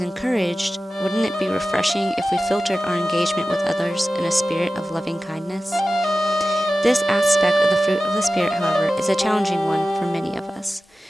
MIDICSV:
0, 0, Header, 1, 3, 480
1, 0, Start_track
1, 0, Tempo, 500000
1, 10549, End_track
2, 0, Start_track
2, 0, Title_t, "Kamancheh"
2, 0, Program_c, 0, 110
2, 878, Note_on_c, 0, 74, 78
2, 1287, Note_on_c, 0, 75, 72
2, 1302, Note_off_c, 0, 74, 0
2, 1336, Note_on_c, 0, 74, 66
2, 1350, Note_off_c, 0, 75, 0
2, 1420, Note_on_c, 0, 75, 76
2, 1434, Note_off_c, 0, 74, 0
2, 1820, Note_on_c, 0, 77, 75
2, 1834, Note_off_c, 0, 75, 0
2, 2129, Note_on_c, 0, 79, 84
2, 2143, Note_off_c, 0, 77, 0
2, 2275, Note_on_c, 0, 77, 77
2, 2289, Note_off_c, 0, 79, 0
2, 2634, Note_on_c, 0, 75, 81
2, 2649, Note_off_c, 0, 77, 0
2, 3355, Note_on_c, 0, 74, 69
2, 3370, Note_off_c, 0, 75, 0
2, 3751, Note_on_c, 0, 72, 76
2, 3766, Note_off_c, 0, 74, 0
2, 4924, Note_off_c, 0, 72, 0
2, 5493, Note_on_c, 0, 77, 86
2, 5556, Note_on_c, 0, 79, 69
2, 5570, Note_off_c, 0, 77, 0
2, 5631, Note_on_c, 0, 77, 93
2, 5646, Note_off_c, 0, 79, 0
2, 5800, Note_on_c, 0, 75, 100
2, 5814, Note_off_c, 0, 77, 0
2, 6419, Note_on_c, 0, 74, 103
2, 6433, Note_off_c, 0, 75, 0
2, 7682, Note_on_c, 0, 75, 83
2, 7696, Note_off_c, 0, 74, 0
2, 7908, Note_on_c, 0, 77, 81
2, 7923, Note_off_c, 0, 75, 0
2, 8063, Note_on_c, 0, 75, 79
2, 8078, Note_off_c, 0, 77, 0
2, 8163, Note_on_c, 0, 77, 78
2, 8178, Note_off_c, 0, 75, 0
2, 8258, Note_off_c, 0, 77, 0
2, 8264, Note_on_c, 0, 75, 76
2, 8307, Note_on_c, 0, 77, 65
2, 8321, Note_off_c, 0, 75, 0
2, 8333, Note_on_c, 0, 75, 79
2, 8347, Note_off_c, 0, 77, 0
2, 8397, Note_on_c, 0, 74, 78
2, 8411, Note_off_c, 0, 75, 0
2, 8530, Note_on_c, 0, 72, 76
2, 8545, Note_off_c, 0, 74, 0
2, 8846, Note_on_c, 0, 67, 82
2, 8861, Note_off_c, 0, 72, 0
2, 10060, Note_off_c, 0, 67, 0
2, 10549, End_track
3, 0, Start_track
3, 0, Title_t, "Duduk"
3, 0, Program_c, 1, 69
3, 0, Note_on_c, 1, 55, 57
3, 2032, Note_off_c, 1, 55, 0
3, 2195, Note_on_c, 1, 55, 56
3, 6380, Note_off_c, 1, 55, 0
3, 6386, Note_on_c, 1, 55, 61
3, 10419, Note_off_c, 1, 55, 0
3, 10549, End_track
0, 0, End_of_file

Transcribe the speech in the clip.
encouraged, wouldn't it be refreshing if we filtered our engagement with others in a spirit of loving kindness? This aspect of the fruit of the Spirit, however, is a challenging one for many of us.